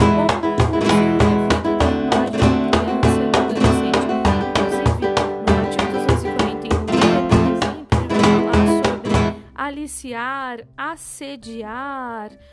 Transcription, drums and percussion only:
0, 0, Header, 1, 2, 480
1, 0, Start_track
1, 0, Tempo, 305499
1, 941, Time_signature, 4, 2, 24, 8
1, 16298, End_track
2, 0, Start_track
2, 0, Title_t, "Cajon"
2, 454, Note_on_c, 9, 38, 108
2, 611, Note_off_c, 9, 38, 0
2, 937, Note_on_c, 9, 36, 117
2, 1094, Note_off_c, 9, 36, 0
2, 1402, Note_on_c, 9, 38, 103
2, 1559, Note_off_c, 9, 38, 0
2, 1888, Note_on_c, 9, 36, 117
2, 2045, Note_off_c, 9, 36, 0
2, 2362, Note_on_c, 9, 36, 82
2, 2362, Note_on_c, 9, 38, 118
2, 2520, Note_off_c, 9, 36, 0
2, 2520, Note_off_c, 9, 38, 0
2, 2835, Note_on_c, 9, 36, 126
2, 2835, Note_on_c, 9, 38, 35
2, 2992, Note_off_c, 9, 36, 0
2, 2992, Note_off_c, 9, 38, 0
2, 3329, Note_on_c, 9, 38, 98
2, 3486, Note_off_c, 9, 38, 0
2, 3797, Note_on_c, 9, 36, 112
2, 3955, Note_off_c, 9, 36, 0
2, 4291, Note_on_c, 9, 36, 78
2, 4291, Note_on_c, 9, 38, 111
2, 4448, Note_off_c, 9, 36, 0
2, 4448, Note_off_c, 9, 38, 0
2, 4760, Note_on_c, 9, 36, 115
2, 4918, Note_off_c, 9, 36, 0
2, 5243, Note_on_c, 9, 38, 114
2, 5400, Note_off_c, 9, 38, 0
2, 5481, Note_on_c, 9, 38, 37
2, 5638, Note_off_c, 9, 38, 0
2, 5721, Note_on_c, 9, 36, 116
2, 5878, Note_off_c, 9, 36, 0
2, 6184, Note_on_c, 9, 38, 123
2, 6341, Note_off_c, 9, 38, 0
2, 6676, Note_on_c, 9, 36, 121
2, 6676, Note_on_c, 9, 38, 35
2, 6833, Note_off_c, 9, 36, 0
2, 6833, Note_off_c, 9, 38, 0
2, 7156, Note_on_c, 9, 38, 107
2, 7313, Note_off_c, 9, 38, 0
2, 7631, Note_on_c, 9, 36, 106
2, 7789, Note_off_c, 9, 36, 0
2, 8120, Note_on_c, 9, 38, 117
2, 8278, Note_off_c, 9, 38, 0
2, 8604, Note_on_c, 9, 36, 120
2, 8604, Note_on_c, 9, 38, 35
2, 8761, Note_off_c, 9, 36, 0
2, 8761, Note_off_c, 9, 38, 0
2, 9095, Note_on_c, 9, 38, 94
2, 9252, Note_off_c, 9, 38, 0
2, 9334, Note_on_c, 9, 38, 31
2, 9491, Note_off_c, 9, 38, 0
2, 9563, Note_on_c, 9, 36, 119
2, 9720, Note_off_c, 9, 36, 0
2, 10045, Note_on_c, 9, 38, 118
2, 10202, Note_off_c, 9, 38, 0
2, 10542, Note_on_c, 9, 36, 117
2, 10542, Note_on_c, 9, 38, 35
2, 10699, Note_off_c, 9, 36, 0
2, 10699, Note_off_c, 9, 38, 0
2, 11022, Note_on_c, 9, 38, 100
2, 11179, Note_off_c, 9, 38, 0
2, 11502, Note_on_c, 9, 36, 121
2, 11659, Note_off_c, 9, 36, 0
2, 11970, Note_on_c, 9, 38, 117
2, 12127, Note_off_c, 9, 38, 0
2, 12444, Note_on_c, 9, 36, 116
2, 12601, Note_off_c, 9, 36, 0
2, 12939, Note_on_c, 9, 38, 106
2, 13096, Note_off_c, 9, 38, 0
2, 13171, Note_on_c, 9, 38, 35
2, 13328, Note_off_c, 9, 38, 0
2, 13410, Note_on_c, 9, 36, 116
2, 13410, Note_on_c, 9, 38, 34
2, 13567, Note_off_c, 9, 36, 0
2, 13567, Note_off_c, 9, 38, 0
2, 13897, Note_on_c, 9, 38, 104
2, 14054, Note_off_c, 9, 38, 0
2, 14361, Note_on_c, 9, 36, 108
2, 14518, Note_off_c, 9, 36, 0
2, 16298, End_track
0, 0, End_of_file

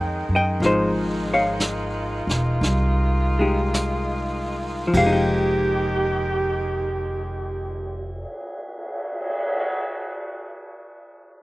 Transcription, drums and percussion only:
0, 0, Header, 1, 3, 480
1, 0, Start_track
1, 0, Key_signature, -4, "minor"
1, 0, Tempo, 964630
1, 305, Time_signature, 4, 2, 24, 8
1, 792, Tempo, 1036269
1, 1272, Tempo, 1109057
1, 1752, Tempo, 1195219
1, 2232, Tempo, 1234568
1, 4754, End_track
2, 0, Start_track
2, 0, Title_t, "Cymbal swell"
2, 2565, Note_on_c, 9, 59, 38
2, 4062, Note_off_c, 9, 59, 0
2, 4754, End_track
3, 0, Start_track
3, 0, Title_t, "Drums"
3, 310, Note_on_c, 9, 25, 34
3, 310, Note_on_c, 9, 38, 26
3, 360, Note_off_c, 9, 38, 0
3, 795, Note_on_c, 9, 38, 36
3, 795, Note_on_c, 9, 44, 51
3, 842, Note_off_c, 9, 38, 0
3, 842, Note_off_c, 9, 44, 0
3, 1117, Note_on_c, 9, 38, 24
3, 1163, Note_off_c, 9, 38, 0
3, 1272, Note_off_c, 9, 25, 0
3, 1272, Note_on_c, 9, 25, 30
3, 1272, Note_on_c, 9, 38, 25
3, 1315, Note_off_c, 9, 38, 0
3, 1753, Note_on_c, 9, 38, 38
3, 1753, Note_on_c, 9, 44, 50
3, 1793, Note_off_c, 9, 38, 0
3, 1793, Note_off_c, 9, 44, 0
3, 2234, Note_on_c, 9, 36, 47
3, 2235, Note_on_c, 9, 51, 53
3, 2273, Note_off_c, 9, 36, 0
3, 2274, Note_off_c, 9, 51, 0
3, 2621, Note_off_c, 9, 25, 0
3, 4754, End_track
0, 0, End_of_file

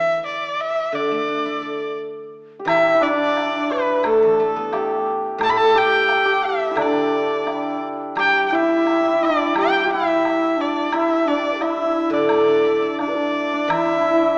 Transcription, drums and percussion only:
0, 0, Header, 1, 2, 480
1, 0, Start_track
1, 0, Tempo, 692042
1, 883, Time_signature, 2, 2, 24, 8
1, 2338, Tempo, 681818
1, 4738, Tempo, 692042
1, 10008, End_track
2, 0, Start_track
2, 0, Title_t, "Drums"
2, 1857, Note_on_c, 9, 76, 60
2, 1926, Note_off_c, 9, 76, 0
2, 2337, Note_on_c, 9, 76, 38
2, 2337, Note_on_c, 9, 77, 38
2, 2407, Note_off_c, 9, 76, 0
2, 2407, Note_off_c, 9, 77, 0
2, 2809, Note_on_c, 9, 76, 55
2, 2880, Note_off_c, 9, 76, 0
2, 3293, Note_on_c, 9, 76, 38
2, 3293, Note_on_c, 9, 77, 41
2, 3363, Note_off_c, 9, 76, 0
2, 3363, Note_off_c, 9, 77, 0
2, 3772, Note_on_c, 9, 76, 63
2, 3842, Note_off_c, 9, 76, 0
2, 4248, Note_on_c, 9, 76, 38
2, 4248, Note_on_c, 9, 77, 39
2, 4318, Note_off_c, 9, 76, 0
2, 4318, Note_off_c, 9, 77, 0
2, 4730, Note_on_c, 9, 76, 56
2, 4800, Note_off_c, 9, 76, 0
2, 5217, Note_on_c, 9, 76, 34
2, 5217, Note_on_c, 9, 77, 36
2, 5286, Note_off_c, 9, 76, 0
2, 5286, Note_off_c, 9, 77, 0
2, 5702, Note_on_c, 9, 76, 52
2, 5771, Note_off_c, 9, 76, 0
2, 6186, Note_on_c, 9, 76, 39
2, 6186, Note_on_c, 9, 77, 36
2, 6256, Note_off_c, 9, 76, 0
2, 6256, Note_off_c, 9, 77, 0
2, 6664, Note_on_c, 9, 76, 62
2, 6734, Note_off_c, 9, 76, 0
2, 7146, Note_on_c, 9, 76, 41
2, 7146, Note_on_c, 9, 77, 40
2, 7216, Note_off_c, 9, 76, 0
2, 7216, Note_off_c, 9, 77, 0
2, 7614, Note_on_c, 9, 76, 58
2, 7683, Note_off_c, 9, 76, 0
2, 8088, Note_on_c, 9, 76, 35
2, 8088, Note_on_c, 9, 77, 37
2, 8157, Note_off_c, 9, 76, 0
2, 8157, Note_off_c, 9, 77, 0
2, 8561, Note_on_c, 9, 76, 55
2, 8631, Note_off_c, 9, 76, 0
2, 9045, Note_on_c, 9, 76, 38
2, 9045, Note_on_c, 9, 77, 38
2, 9114, Note_off_c, 9, 76, 0
2, 9114, Note_off_c, 9, 77, 0
2, 9537, Note_on_c, 9, 76, 64
2, 9606, Note_off_c, 9, 76, 0
2, 10008, End_track
0, 0, End_of_file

